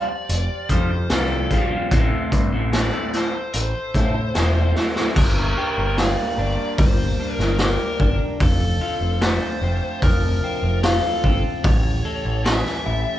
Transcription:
Already playing: tonewheel organ G4 C5 F5 A5, lead electric guitar D5
0.09 muted clean electric guitar stroke
0.29 picked electric bass F1, closed hi-hat
0.69 picked electric bass F2, clean electric guitar F3 G3 C4 F4, lead electric guitar C5, kick, closed hi-hat
0.91 muted clean electric guitar stroke
1.10 picked electric bass C2, clean electric guitar F2 C3 F3 G3 C4 F4, lead electric guitar A4, snare, closed hi-hat
1.51 clean electric guitar F3 G3 C4 F4, kick, closed hi-hat
1.71 clean electric guitar F3 G3 C4 F4
1.91 picked electric bass A1, clean electric guitar A2 E3 A3 C4 E4 A4, tonewheel organ A4 E5 C6, kick, closed hi-hat
2.32 picked electric bass G2, kick, closed hi-hat
2.52 picked electric bass A1, clean electric guitar A3 C4 E4 A4
2.72 clean electric guitar A2 E3 A3 C4 E4 A4, lead electric guitar D5, snare, closed hi-hat
2.93 clean electric guitar A3 C4 E4 A4
3.13 clean electric guitar A3 C4 E4 A4, lead electric guitar C5, snare, closed hi-hat
3.35 muted clean electric guitar stroke
3.53 picked electric bass A1, lead electric guitar C5, closed hi-hat
3.94 picked electric bass A2, clean electric guitar A3 C4 E4 A4, kick, closed hi-hat
4.14 muted clean electric guitar stroke
4.34 picked electric bass E1, clean electric guitar A2 E3 A3 C4 E4 A4, snare, closed hi-hat
4.75 clean electric guitar A3 C4 E4 A4, snare
4.95 clean electric guitar A3 C4 E4 A4, snare
5.16 picked electric bass G1, clean electric guitar G2, tonewheel organ G3 A#3 D4 F4 A#4, lead electric guitar A#4, kick, crash
5.58 clean electric guitar G4
5.78 picked electric bass G1
5.97 clean electric guitar A#3, lead electric guitar D5, snare, open hi-hat
6.38 picked electric bass G1, clean electric guitar D4
6.78 picked electric bass G1, clean electric guitar G3, lead electric guitar C5, kick, open hi-hat
7.20 clean electric guitar D4
7.35 picked electric bass G1, lead electric guitar A#4
7.39 snare
7.59 clean electric guitar G4, lead electric guitar A#4, snare, open hi-hat
8.00 picked electric bass G1, clean electric guitar D4, kick
8.40 picked electric bass F1, clean electric guitar F2, tonewheel organ F3 C4 A5, lead electric guitar A4, kick, open hi-hat
8.81 clean electric guitar F4
9.01 picked electric bass F1
9.21 clean electric guitar A3, lead electric guitar C5, snare, open hi-hat
9.61 picked electric bass F1, clean electric guitar C4
10.02 picked electric bass F1, clean electric guitar F3, lead electric guitar A#4, kick, open hi-hat
10.44 clean electric guitar C4
10.63 picked electric bass F1
10.83 clean electric guitar F4, lead electric guitar A4, snare, open hi-hat
11.24 picked electric bass G1, clean electric guitar C4, kick
11.64 picked electric bass A1, clean electric guitar A2, tonewheel organ E3 A3 C#4 G4, lead electric guitar C#5, kick, open hi-hat
12.05 clean electric guitar A4
12.25 picked electric bass A1
12.45 clean electric guitar C#4, lead electric guitar E5, snare, open hi-hat
12.66 snare
12.86 picked electric bass A1, clean electric guitar E4

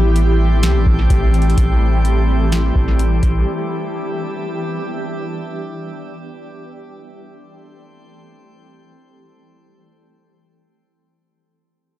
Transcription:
Already playing: 808-style bass A1, ambient pad E3 G3 A3 C4 G4, synth texture A4 G5 C6
0.16 closed hi-hat
0.63 808-style bass C2, snare, closed hi-hat
0.75 808-style bass A1
0.86 808-style bass A1, kick
1.10 808-style bass A1, kick, closed hi-hat
1.34 closed hi-hat
1.42 closed hi-hat
1.50 closed hi-hat
1.58 808-style bass A1, kick, closed hi-hat
2.05 closed hi-hat
2.52 snare, closed hi-hat
2.75 808-style bass A1, kick
2.99 closed hi-hat
3.23 808-style bass A1, kick, closed hi-hat
3.47 ambient pad B3 D4, synth texture G4 E5 D6
7.24 ambient pad E3 G3 A3 C4 G4, synth texture A4 G5 C6
9.14 ambient pad A4

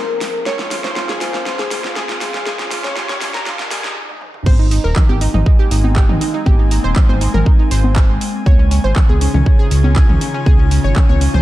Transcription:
Already playing: ambient pad F3 C4 D#4 G#4, soft synth lead A#4, synth pluck C5, riser
0.09 analog synth bass F1
0.21 snare, open hi-hat
0.46 analog synth bass A#1, ambient pad A#3 C#4, soft synth lead C#5, synth pluck C#5, snare
0.59 synth pluck F4, snare
0.71 synth pluck F4, snare, open hi-hat
0.84 analog synth bass G#1, synth pluck C5, snare
0.96 synth pluck F4, snare
1.09 analog synth bass A#1, synth pluck G#4, snare
1.21 synth pluck F4, soft synth lead C5, snare, open hi-hat
1.34 analog synth bass A#1, synth pluck F4, snare
1.46 synth pluck F4, snare
1.59 synth pluck G#4, snare
1.71 analog synth bass A#1, synth pluck F4, snare, open hi-hat
1.84 synth pluck F4, snare
1.96 soft synth lead G#4, synth pluck G#4, snare
2.09 analog synth bass A#1, synth pluck F4, snare
2.21 synth pluck F4, snare, open hi-hat
2.34 synth pluck F4, snare
2.46 analog synth bass A#1, synth pluck G#4, snare
2.59 synth pluck F4, snare
2.71 synth pluck F4, snare, open hi-hat
2.84 synth pluck C#5, snare
2.96 synth pluck F4, soft synth lead G4, snare
3.09 analog synth bass A#1, synth pluck C#5, snare
3.21 synth pluck F4, snare, open hi-hat
3.34 analog synth bass A#1, synth pluck A#4, snare
3.46 synth pluck F4, snare
3.59 synth pluck F4, snare
3.71 analog synth bass A#2, soft synth lead G4, synth pluck G#4, snare, open hi-hat
3.84 snare
4.09 high tom
4.21 mid tom
4.34 mid tom
4.46 analog synth bass G#1, ambient pad G#3 A#3 C4, synth pluck C5, synth texture G#5, kick, crash, high conga
4.59 synth pluck D#4
4.71 synth pluck D#4, open hi-hat
4.84 analog synth bass D#1, synth pluck A#4
4.96 synth pluck D#4, kick, clap, mid tom
5.09 analog synth bass G#1, synth pluck G4, high conga
5.21 synth pluck D#4, open hi-hat
5.34 analog synth bass G#1, synth pluck D#4, mid tom
5.46 synth pluck D#4, kick
5.59 synth pluck G4
5.71 analog synth bass G#1, synth pluck D#4, open hi-hat
5.84 synth pluck D#4, high conga
5.96 synth pluck G4, kick, clap
6.09 analog synth bass G#1, synth pluck D#4, mid tom
6.21 synth pluck D#4, open hi-hat
6.34 synth pluck D#4
6.46 analog synth bass G#1, synth pluck G4, kick, high conga
6.59 synth pluck D#4
6.71 synth pluck D#4, open hi-hat
6.84 analog synth bass D#1, synth pluck C5
6.96 synth pluck D#4, kick, clap, mid tom
7.09 analog synth bass G#1, synth pluck C5, high conga
7.21 synth pluck D#4, open hi-hat
7.34 analog synth bass G#1, synth pluck A#4, mid tom
7.46 synth pluck D#4, kick
7.59 synth pluck D#4
7.71 analog synth bass G#1, synth pluck C5, open hi-hat
7.84 high conga
7.96 kick, clap
8.09 analog synth bass G#1
8.21 open hi-hat
8.46 analog synth bass C#2, ambient pad C#3 C#4 D#4 F4, synth pluck C#5, kick, high conga
8.59 synth pluck C#4
8.71 synth pluck C#4, open hi-hat
8.84 analog synth bass G#1, synth pluck C5
8.96 synth pluck C#4, kick, clap, mid tom
9.09 analog synth bass C#2, synth pluck G#4, high conga
9.21 synth pluck C#4, open hi-hat
9.34 analog synth bass C#2, synth pluck C#4, mid tom
9.46 synth pluck C#4, kick
9.59 synth pluck G#4
9.71 analog synth bass C#2, synth pluck C#4, open hi-hat
9.84 synth pluck C#4, high conga
9.96 synth pluck G#4, kick, clap
10.09 analog synth bass C#2, synth pluck C#4, mid tom
10.21 synth pluck C#4, open hi-hat
10.34 synth pluck C#4
10.46 analog synth bass C#2, synth pluck G#4, kick, high conga
10.59 synth pluck C#4
10.71 synth pluck C#4, open hi-hat
10.84 analog synth bass G#1, synth pluck C#5
10.96 synth pluck C#4, kick, clap, mid tom
11.09 analog synth bass C#2, synth pluck C#5, high conga
11.21 synth pluck C#4, open hi-hat
11.34 analog synth bass C#2, synth pluck C5, mid tom

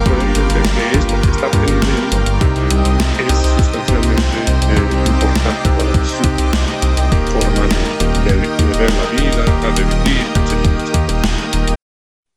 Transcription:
Already playing: string machine A#4 F5 G5 D6
0.06 detuned saw bass G1, electric grand piano G2 A#3 F4 G4, kick, closed hi-hat
0.20 detuned saw bass G1, closed hi-hat
0.35 detuned saw bass G1, closed hi-hat
0.50 detuned saw bass G1, closed hi-hat
0.65 detuned saw bass G1, snare, closed hi-hat
0.79 closed hi-hat
0.94 detuned saw bass G1, electric grand piano G2 A#3 F4 G4, kick, closed hi-hat
1.09 detuned saw bass G1, closed hi-hat
1.23 detuned saw bass G1, kick, closed hi-hat
1.38 closed hi-hat
1.53 detuned saw bass G2, electric grand piano G2 A#3 F4 G4, kick, closed hi-hat
1.67 detuned saw bass G1, closed hi-hat
1.82 detuned saw bass G1, snare, closed hi-hat
1.97 closed hi-hat
2.12 detuned saw bass G1, closed hi-hat
2.26 detuned saw bass G1, closed hi-hat
2.41 detuned saw bass C2, electric grand piano C3 C4 D#4 G4, string machine C5 D#5 D#6, kick, closed hi-hat
2.56 detuned saw bass C2, closed hi-hat
2.70 detuned saw bass C2, closed hi-hat
2.85 detuned saw bass C2, closed hi-hat
3.00 detuned saw bass C2, snare, closed hi-hat
3.15 closed hi-hat
3.29 detuned saw bass C2, electric grand piano C3 C4 D#4 G4, closed hi-hat
3.44 detuned saw bass C2, closed hi-hat
3.59 detuned saw bass C2, kick, closed hi-hat
3.73 closed hi-hat
3.88 detuned saw bass G1, electric grand piano C3 C4 D#4 G4, kick, closed hi-hat
4.03 detuned saw bass C2, closed hi-hat
4.17 detuned saw bass C2, snare, closed hi-hat
4.32 closed hi-hat
4.47 detuned saw bass C2, closed hi-hat
4.62 detuned saw bass C2, closed hi-hat
4.76 detuned saw bass C2, electric grand piano C3 C4 D#4 G4, string machine D6, kick, closed hi-hat
4.91 detuned saw bass C2, closed hi-hat
5.06 detuned saw bass C2, closed hi-hat
5.20 detuned saw bass C2, closed hi-hat
5.35 detuned saw bass C2, snare, closed hi-hat
5.50 closed hi-hat
5.65 detuned saw bass C2, electric grand piano C3 C4 D#4 G4, kick, closed hi-hat
5.79 detuned saw bass C2, closed hi-hat
5.94 detuned saw bass C2, kick, closed hi-hat
6.09 closed hi-hat
6.24 detuned saw bass C2, electric grand piano C3 C4 D#4 G4, kick, closed hi-hat
6.38 detuned saw bass C2, closed hi-hat
6.53 detuned saw bass C2, snare, closed hi-hat
6.68 closed hi-hat
6.82 detuned saw bass C2, closed hi-hat
6.97 detuned saw bass C2, closed hi-hat
7.12 detuned saw bass D#1, electric grand piano D#3 A#3 D#4 G4, string machine A#4 D#6, kick, closed hi-hat
7.26 detuned saw bass D#1, closed hi-hat
7.41 detuned saw bass D#1, closed hi-hat
7.56 detuned saw bass D#1, closed hi-hat
7.71 detuned saw bass D#1, snare, closed hi-hat
7.85 closed hi-hat
8.00 detuned saw bass D#1, electric grand piano D#3 A#3 D#4 G4, closed hi-hat
8.15 detuned saw bass D#1, closed hi-hat
8.29 detuned saw bass D#1, kick, closed hi-hat
8.44 closed hi-hat
8.59 detuned saw bass D#2, electric grand piano D#3 A#3 D#4 G4, kick, closed hi-hat
8.73 detuned saw bass D#1, closed hi-hat
8.88 detuned saw bass D#1, snare, closed hi-hat
9.03 closed hi-hat
9.18 detuned saw bass D#1, closed hi-hat
9.32 detuned saw bass D#1, closed hi-hat
9.47 detuned saw bass D#1, electric grand piano D#3 A#3 D#4 G4, kick, closed hi-hat
9.62 detuned saw bass D#1, closed hi-hat
9.76 detuned saw bass D#1, closed hi-hat
9.91 detuned saw bass D#1, closed hi-hat
10.06 detuned saw bass D#1, snare, closed hi-hat
10.21 closed hi-hat
10.35 detuned saw bass D#1, electric grand piano D#3 A#3 D#4 G4, kick, closed hi-hat
10.50 detuned saw bass D#1, closed hi-hat
10.64 detuned saw bass D#1, kick, closed hi-hat
10.79 closed hi-hat
10.94 detuned saw bass D#2, electric grand piano D#3 A#3 D#4 G4, kick, closed hi-hat
11.09 detuned saw bass D#1, closed hi-hat
11.24 detuned saw bass D#1, snare, closed hi-hat
11.38 closed hi-hat
11.53 detuned saw bass D#1, closed hi-hat
11.68 detuned saw bass D#1, closed hi-hat

